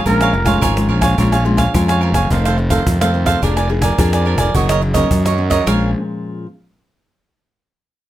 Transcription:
0.06 fingered electric bass A#1, nylon-string guitar A#2 G#3 C#4 F4, cavaquinho A#4 C#5 F5 G#5, trumpet A#4, cajon bass
0.21 cavaquinho C#5 F5 G#5, cajon slap
0.33 fingered electric bass F1, muted cavaquinho stroke, cajon slap
0.45 nylon-string guitar G#3 C#4 F4, cavaquinho C#5 F5 G#5, cajon bass, cajon slap
0.61 fingered electric bass G#1, nylon-string guitar F2, cavaquinho A#4 C#5 F5 G#5, cajon bass
0.77 nylon-string guitar G#3 C#4 F4, cajon slap
0.88 fingered electric bass A#1, cavaquinho A#4 C#5 F5 G#5
1.01 cavaquinho C#5 F5 G#5, cajon bass, cajon slap
1.18 fingered electric bass A#1, nylon-string guitar A#2 G#3 C#4 F4, cavaquinho A#4 C#5 F5 G#5, cajon bass
1.32 cavaquinho C#5 F5 G#5, cajon slap
1.45 nylon-string guitar G#3 C#4 F4, muted cavaquinho stroke
1.57 cavaquinho C#5 F5 G#5, cajon bass, cajon slap
1.74 fingered electric bass F2, nylon-string guitar F2 G#3 C#4 F4, cavaquinho A#4 C#5 F5 G#5, cajon bass
1.88 cavaquinho C#5 F5 G#5, cajon slap
2.01 cavaquinho A#4 C#5 F5 G#5
2.12 fingered electric bass F#1, cavaquinho F5 G#5, cajon bass, cajon slap
2.16 cavaquinho C#5
2.30 fingered electric bass F1, nylon-string guitar F2 D#3 A3 C4, cavaquinho D#4 A4 C5 F5, cajon bass
2.45 cavaquinho A4 C5 F5, cajon slap
2.58 muted cavaquinho stroke
2.70 nylon-string guitar D#3 A3 C4, cavaquinho A4 C5 F5, cajon bass, cajon slap
2.87 fingered electric bass F2, nylon-string guitar C3, cajon bass
3.01 nylon-string guitar D#3 A3 C4, cavaquinho A4 C5 F5, cajon slap
3.14 nylon-string guitar D#3 A3 C4, cajon slap
3.26 cavaquinho A4 C5 F5, cajon bass, cajon slap
3.42 fingered electric bass F1, nylon-string guitar F3 A#3 D4 G#4, cavaquinho D4 A#4 D5 G#5, cajon bass
3.57 cavaquinho A#4 D5 G#5, cajon slap
3.69 nylon-string guitar A#3 D4 G#4, muted cavaquinho stroke
3.82 cavaquinho A#4 D5 G#5, cajon bass, cajon slap
3.98 fingered electric bass F2, nylon-string guitar F3 A#3 D4 G#4, cavaquinho D4 A#4 D5 G#5, cajon bass
4.13 cavaquinho A#4 D5 G#5, cajon slap
4.25 cavaquinho D4 A#4 D5 G#5
4.36 fingered electric bass F1, cavaquinho D5 G#5, cajon bass, cajon slap
4.40 cavaquinho A#4
4.55 fingered electric bass F#1, nylon-string guitar F#2 D#3 A#3 C#4, cavaquinho F#4 A#4 C#5 D#5, cajon bass
4.69 cavaquinho A#4 C#5 D#5, cajon slap
4.81 muted cavaquinho stroke, cajon slap
4.94 nylon-string guitar D#3 A#3 C#4, cavaquinho A#4 C#5 D#5, cajon bass, cajon slap
5.11 nylon-string guitar F#2, fingered electric bass F#2, cajon bass
5.25 cavaquinho A#4 C#5 D#5, cajon slap
5.38 nylon-string guitar D#3 A#3 C#4, cajon slap
5.50 cavaquinho A#4 C#5 D#5, cajon bass, cajon slap
5.66 fingered electric bass A#1, nylon-string guitar A#2 F3 G#3 C#4, cavaquinho A#4 C#5 F5 G#5, cajon slap

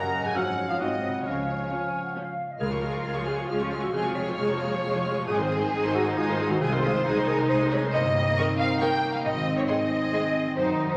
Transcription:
Already playing: double bass section F#1, cello section F#2, harp F#2 C#4 F#4 A#4, french horn section F#3 C#4, clarinet C#4, marimba A#4, flute section D#5, oboe F#5, violin section A#5
0.18 harp G#2
0.23 harp C#4, marimba G#4, violin section G#5
0.27 harp F4
0.32 viola section F3 C#4, marimba F#4, harp G#4
0.36 double bass section G#1, cello section G#2, french horn section F3, flute section C#5, oboe F5, violin section F#5
0.62 harp G#2
0.67 harp C4, marimba F4, violin section F5
0.71 harp F#4
0.76 double bass section G#1, harp G#4, violin section D#5
0.80 cello section G#2, viola section F#3 C4, french horn section F#3 C4, clarinet C4, marimba D#4, violin section D#5, flute section D#5, oboe F#5
1.08 harp C#3
1.12 harp C#4
1.17 harp F4
1.21 double bass section C#2, cello section C#3, french horn section F3, clarinet C#4, harp G#4, violin section C#5, flute section F5
1.25 french horn section C#4, marimba C#4, violin section C#5, oboe F5
1.70 viola section F3 C#4, flute section G#5
2.06 flute section F#5
2.16 viola section F3 C#4, flute section F5
2.51 flute section D#5
2.60 double bass section C#2, harp C#3, viola section G#3 G#4, cello section F4, violin section A#4 F6, marimba A#4
2.71 viola section F3 F4, harp G#3, violin section C#6
2.82 viola section G#3 G#4, harp C#4, violin section F6
2.92 viola section F3 F4, harp F4, violin section C#6
3.03 double bass section C#2, viola section G#3 G#4, harp G#4, violin section F6
3.14 viola section F3 F4, harp C#5, violin section C#6
3.26 viola section G#3 G#4, violin section G#4 F6, marimba G#4, harp F5
3.37 viola section F3 F4, harp G#5, violin section C#6
3.48 double bass section C#2, viola section G#3 G#4, cello section C#4, violin section F4 F6, marimba F4, harp C#5
3.59 viola section F3 F4, harp G#4, violin section C#6
3.71 viola section G#3 G#4, harp C#4, violin section F6
3.82 viola section F3 F4, harp G#3, marimba F#4, violin section F#4 C#6
3.93 double bass section F1, harp F2, viola section G#3 G#4, cello section C4, violin section G#4 F6, marimba G#4
4.04 viola section F3 F4, harp F3, violin section C#6
4.15 viola section G#3 G#4, harp C#4, marimba C#5, violin section C#5 F6
4.28 viola section F3 F4, harp F4, violin section C#6
4.37 double bass section F1, viola section G#3 G#4, cello section A#3, harp G#4, violin section F6
4.48 viola section F3 F4, harp C#5, violin section C#6
4.58 harp F5, violin section F6
4.63 viola section G#3 G#4
4.71 viola section F3 F4, harp G#5, violin section C#6
4.81 double bass section F1, cello section G#3, viola section G#4, harp C#5, violin section F6
4.86 viola section G#3
4.94 viola section F3 F4, harp G#4, violin section C#6
5.04 viola section G#3 G#4, harp C#4, violin section F6
5.16 harp F3, viola section F3 F4, violin section C#6
5.27 double bass section G#1, harp G#2, viola section G#3 G#4, cello section C4, marimba G#4, violin section G#4 D#6
5.38 harp D#3, viola section D#3 C5, violin section C6
5.49 viola section G#3 G#4, harp C4, violin section D#6
5.60 viola section D#3 C5, harp D#4, violin section C6
5.72 double bass section G#1, viola section G#3 G#4, cello section D#4, harp G#4, violin section D#6
5.83 viola section D#3 C5, harp C5, violin section C6
5.94 viola section G#3 G#4, marimba F#4, violin section F#4 D#6, harp D#5
6.05 viola section D#3 C5, harp G#5, violin section C6
6.16 double bass section G#1, viola section G#3 G#4, violin section F4 D#6, marimba F4, harp C5
6.27 viola section D#3 C5, harp G#4, violin section C6
6.38 viola section G#3 G#4, harp C4, violin section D#6
6.49 harp D#3, viola section D#3 C5, marimba F#4, violin section F#4 C6
6.60 double bass section C2, harp C3, viola section G#3 G#4, cello section F4, marimba G#4, violin section G#4 D#6
6.72 viola section D#3 C5, harp G#3, violin section C6
6.83 viola section G#3 G#4, harp C4, violin section C5 D#6, marimba C5
6.94 viola section D#3 C5, harp D#4, violin section C6
7.05 double bass section C2, viola section G#3 G#4, cello section D#4, harp G#4, violin section D#6
7.16 viola section D#3 C5, harp C5, violin section C6
7.27 viola section G#3 G#4, marimba A#4, violin section A#4 D#6, harp D#5
7.38 viola section D#3 C5, harp G#5, violin section C6
7.49 double bass section C2, viola section G#3 G#4, violin section C5 D#6, harp C5, marimba C5
7.61 viola section D#3 C5, harp G#4, violin section C6
7.71 viola section G#3 G#4, harp C4, violin section C#5 D#6, marimba C#5
7.83 viola section D#3 C5, harp G#3, violin section C6
7.92 double bass section G1, harp G2, cello section A#3, violin section D#5, marimba D#5
8.05 harp G3
8.16 harp C#4
8.26 harp D#4
8.37 viola section D#3 A#4, cello section C4, harp A#4, violin section C#6
8.48 harp C#5
8.59 harp D#5, violin section F5, marimba F5
8.70 harp A#5
8.80 viola section D#3 A#4, cello section A#3, harp C#5, violin section G5 C#6, marimba G5
8.92 harp A#4
9.03 harp C#4
9.14 harp G3, violin section F5, marimba F5
9.24 double bass section G#1, harp G#2, cello section C4, violin section D#5, marimba D#5
9.36 harp D#3
9.46 harp C4
9.57 harp D#4, violin section C#5, marimba C#5
9.68 viola section G#3 G#4, harp G#4, violin section D#5 C6, marimba D#5
9.79 harp C5
9.90 harp D#5
10.02 harp G#5
10.12 viola section G#3 G#4, cello section C4, harp C5, violin section C6
10.24 harp G#4
10.35 harp C4
10.46 harp D#3
10.56 double bass section F#2, harp F#2, cello section D#4, marimba C5, violin section C5
10.68 harp F#3
10.79 harp G#3
10.89 harp D#4, violin section C5, marimba C5

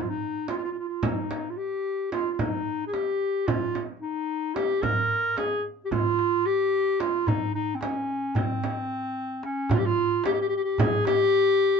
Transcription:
0.01 clarinet F4
0.09 clarinet D#4
0.48 clarinet F4, frame drum
0.57 clarinet F4
0.64 clarinet F4
0.72 clarinet F4
0.79 clarinet F4
0.88 clarinet F4
1.03 clarinet D#4, frame drum
1.31 frame drum
1.50 clarinet F4
1.57 clarinet G4
2.12 clarinet F4, frame drum
2.32 clarinet F4
2.39 clarinet D#4, frame drum
2.87 clarinet G#4
2.93 clarinet G4, frame drum
3.47 clarinet F4, frame drum
3.75 frame drum
4.01 clarinet D#4
4.55 clarinet G4, frame drum
4.82 clarinet A#4, darbuka dum, frame drum
5.37 clarinet G#4, darbuka tek, frame drum
5.85 clarinet G4
5.91 clarinet F4, darbuka dum, frame drum
6.19 darbuka tek
6.46 clarinet G4, darbuka ka
7.00 clarinet F4, darbuka tek, frame drum
7.27 clarinet D#4, darbuka dum, frame drum
7.55 clarinet D#4
7.75 clarinet C4
7.81 clarinet C#4, darbuka tek, frame drum
7.94 darbuka ka
8.08 darbuka ka
8.35 clarinet C4, darbuka dum, frame drum
8.64 frame drum
8.89 darbuka ka
9.03 darbuka ka
9.43 clarinet C#4, darbuka tek
9.70 clarinet F4, darbuka dum, frame drum
9.78 clarinet G4
9.86 clarinet F4
10.24 clarinet G4, darbuka tek, frame drum
10.33 clarinet G4
10.40 clarinet G4
10.48 clarinet G4
10.56 clarinet G4
10.64 clarinet G4
10.78 clarinet G#4, darbuka dum, frame drum
11.05 clarinet G4, darbuka tek, frame drum

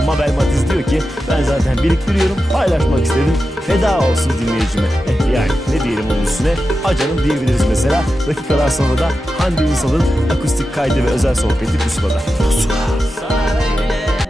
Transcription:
Already playing: 808-style bass C2, string section C3 C4 D#4 G4
0.10 horn section C4 D#4 G4, shaker
0.27 808-style bass A1, kalimba C5, shaker
0.39 808-style bass D2, string section D3 A#3 F4, fm electric piano C4 D4 F4 A#4, kick, high agogo, shaker
0.57 kalimba A#4, mid tom
0.70 kalimba C5, cross-stick, high agogo, shaker
0.87 fm electric piano C4 D4 F4 A#4, kick, shaker
1.00 high agogo, shaker
1.17 cross-stick
1.30 808-style bass A#1, fm electric piano C4 D4 F4 A#4, kalimba D5, high agogo, shaker
1.47 cross-stick, shaker
1.60 808-style bass C2, kick, shaker
1.77 kalimba C5, high agogo
1.90 kalimba A#4, kick, cross-stick, shaker
2.07 808-style bass D2, high agogo, shaker
2.20 kalimba A#4, clap, low woodblock, shaker
2.37 808-style bass D2, high agogo
2.50 kalimba D5, shaker
2.67 808-style bass A#1, kalimba C5, shaker
2.79 808-style bass D#2, string section D#3 D#4 G4 A#4, fm electric piano A#3 D#4 G4 A#4, kick, high agogo, shaker
2.97 kalimba G4, mid tom
3.10 horn section A#3 D#4 G4, kalimba A#4, cross-stick, high agogo, shaker
3.27 fm electric piano A#3 D#4 G4 A#4, kick, shaker
3.40 high agogo, shaker
3.57 cross-stick
3.70 808-style bass A#1, fm electric piano A#3 D#4 G4 A#4, horn section D#4 G4 A#4, kalimba C5, high agogo, shaker
3.87 cross-stick, shaker
4.00 808-style bass D#2, horn section F4 A4 C5, shaker
4.17 kalimba A#4, high agogo
4.30 cross-stick, shaker
4.47 horn section F4 A4 C5, kalimba A#4, high agogo, shaker
4.60 kick, clap, low woodblock, shaker
4.77 808-style bass D#2, kalimba C5, high agogo
4.90 horn section A#3 D#4 G4, shaker
5.07 808-style bass C2, kalimba A#4, shaker
5.19 808-style bass F1, string section F3 C4 D4 A4, fm electric piano C4 D4 G4 A4, kick, high agogo, shaker
5.36 kalimba A4, mid tom
5.50 kalimba C5, cross-stick, high agogo, shaker
5.67 fm electric piano C4 D4 G4 A4, kick, shaker
5.79 high agogo, low woodblock, shaker
5.97 cross-stick
6.09 808-style bass D1, fm electric piano C4 D4 G4 A4, kalimba C5, high agogo, shaker
6.27 cross-stick, shaker
6.40 808-style bass F1, kick, shaker
6.57 kalimba A4, high agogo
6.70 kalimba G4, cross-stick, shaker
6.87 808-style bass G1, high agogo, shaker
7.00 kalimba A4, clap, low woodblock, shaker
7.17 808-style bass G1, high agogo
7.30 kalimba C5, cross-stick, shaker
7.47 808-style bass G1, kalimba C5, mid tom, shaker
7.59 808-style bass C2, string section C3 C4 D#4 G4, fm electric piano C4 D#4 G4 C5, kick, high agogo, shaker
7.77 kalimba A#4, mid tom
7.90 horn section C4 D#4 G4, kalimba C5, cross-stick, high agogo, shaker
8.07 fm electric piano C4 D#4 G4 C5, kick, shaker
8.20 high agogo, shaker
8.37 cross-stick
8.49 808-style bass A#1, fm electric piano C4 D#4 G4 C5, horn section D#4 G4 A#4, kalimba D#5, high agogo, shaker
8.67 cross-stick, shaker
8.80 808-style bass C2, horn section D#4 G4 C5, shaker
8.98 kalimba C5, high agogo
9.10 cross-stick, shaker
9.27 horn section D#4 G4 C5, kalimba C5, high agogo, shaker
9.40 kick, clap, low woodblock, shaker
9.57 808-style bass C2, kalimba D#5, high agogo
9.70 horn section C4 D#4 G4, shaker
9.87 808-style bass A1, kalimba C5, shaker
9.99 808-style bass D2, string section D3 A#3 F4, fm electric piano C4 D4 F4 A#4, kick, high agogo, shaker
10.17 kalimba A#4, mid tom
10.30 kalimba C5, cross-stick, high agogo, shaker
10.47 fm electric piano C4 D4 F4 A#4, kick, shaker
10.60 high agogo, shaker
10.77 cross-stick
10.89 808-style bass A#1, fm electric piano C4 D4 F4 A#4, kalimba D5, high agogo, shaker
11.07 cross-stick, shaker
11.20 808-style bass C2, kick, shaker
11.38 kalimba C5, high agogo
11.50 kalimba A#4, kick, cross-stick, shaker
11.67 808-style bass D2, high agogo, shaker
11.80 kalimba A#4, clap, low woodblock, shaker
11.97 808-style bass D2, high agogo
12.10 kalimba D5, shaker
12.27 808-style bass A#1, kalimba C5, shaker
12.40 808-style bass D#1, string section D#3 D#4 G4 A#4, fm electric piano A#3 D#4 G4 A#4, kick, high agogo, shaker
12.57 kalimba A#4, mid tom
12.70 horn section A#3 D#4 G4, kalimba C5, cross-stick, high agogo, shaker
12.87 fm electric piano A#3 D#4 G4 A#4, kick, shaker
13.00 high agogo, shaker
13.17 cross-stick
13.30 808-style bass F1, fm electric piano A#3 D#4 G4 A#4, horn section D#4 G4 A#4, kalimba D#5, high agogo, shaker
13.47 cross-stick, shaker
13.60 808-style bass D#1, horn section F4 A4 C5, shaker
13.78 kalimba C5, high agogo
13.90 cross-stick, shaker
14.07 horn section F4 A4 C5, kalimba A#4, high agogo, shaker
14.20 kick, clap, low woodblock, shaker

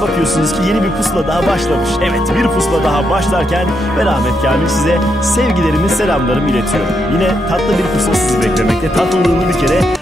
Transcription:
Already playing: analog synth bass D#1, grand piano F#3 C#4 D#4 A#4 F5, synth texture G#3 G#6, nylon-string guitar F#4, analog synth pad C#5 F5 D#6
0.05 grand piano F#3 C#4 D#4 F4 A#4, muted conga
0.22 high conga
0.37 nylon-string guitar D#4
0.63 high conga
1.06 high conga, low woodblock
1.19 muted conga
1.42 grand piano G#3 C4, nylon-string guitar G4, analog synth pad A#4 F5 A#5, high conga
1.46 analog synth bass A#1, grand piano C#4 F4 A#4, nylon-string guitar F4, analog synth pad C#6
1.90 high conga
2.28 grand piano G#3 C4 C#4 F4 A#4, muted conga, low woodblock
2.44 high conga
2.60 nylon-string guitar G4
2.85 high conga, low woodblock
3.28 high conga
3.39 analog synth bass C#2, analog synth pad C#5 B5 D#6, low woodblock
3.67 grand piano G#3 C#4 D#4 E4 B4, high conga
4.11 high conga
4.49 grand piano G#3 C#4 D#4 E4 B4, muted conga
4.66 high conga
5.06 high conga
5.50 high conga, low woodblock
5.63 muted conga
5.88 analog synth bass F1, grand piano G#3 D#4 F4 G4 C5, analog synth pad G#3 G4 F5, high conga
6.19 muted conga
6.34 high conga
6.72 grand piano G#3 D#4 F4 G4 C5, muted conga, low conga, low woodblock
6.90 high conga
7.29 high conga, low woodblock
7.59 nylon-string guitar A#4
7.72 grand piano G#3 D#4 F4 G4 C5, high conga
7.85 low woodblock
8.07 nylon-string guitar G#4
8.12 grand piano F#3 A#3 C#4 D#4 F5, synth texture D#4 D#6, nylon-string guitar F#4, analog synth pad C#5 F5 D#6, kick, shaker
8.29 closed hi-hat, shaker
8.41 analog synth bass D#1, shaker
8.57 closed hi-hat, shaker
8.69 nylon-string guitar F4, kick, shaker
8.84 analog synth bass D#1
8.95 grand piano F#3 A#3 C#4 D#4 F5, nylon-string guitar F#4, shaker
9.12 closed hi-hat, shaker
9.25 analog synth bass D#1, kick, cross-stick, shaker
9.52 analog synth bass D#1, nylon-string guitar F4, shaker
9.67 closed hi-hat, shaker
9.80 nylon-string guitar F#4, kick, shaker

